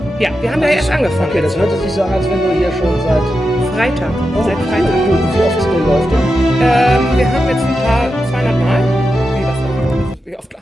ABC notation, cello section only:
X:1
M:4/4
L:1/16
Q:1/4=118
K:Bdor
V:1 name="Cello section" clef=bass
B,, B,, B,, B,, B,, B,, B,, B,, F,, F,, F,, F,, F,, F,, F,, F,, | B,, B,, B,, B,, B,, B,, B,, B,, B,, B,, B,, B,, B,, B,, B,, B,, | [K:Clyd] E,, E,, E,, E,, E,, E,, E,, E,, E,, E,, E,, E,, E,, E,, E,, E,, | C, C, C, C, C, C, C, C, C, C, C, C, C, C, C, C, |
B,,8 C,8 |]